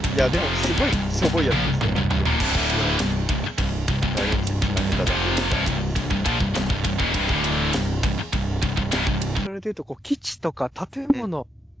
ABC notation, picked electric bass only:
X:1
M:4/4
L:1/16
Q:1/4=101
K:Dblyd
V:1 name="Picked electric bass" clef=bass
C,,, C,,, F,,,3 C,,, C,,,2 C,,, C,,, B,,, C,,, C,,, C,,, C,,, E,,, | C,,, =D,,,3 C,,,2 C,,, z C,,,2 C,,, C,,, C,,, C,,,2 C,,, | C,,, C,,, F,,,3 C,,, C,,,2 C,,, C,,, B,,, C,,, C,,, C,,, C,,, E,,, | C,,, =D,,,3 C,,,2 C,,, z C,,,2 C,,, C,,, C,,, C,,,2 C,,, |]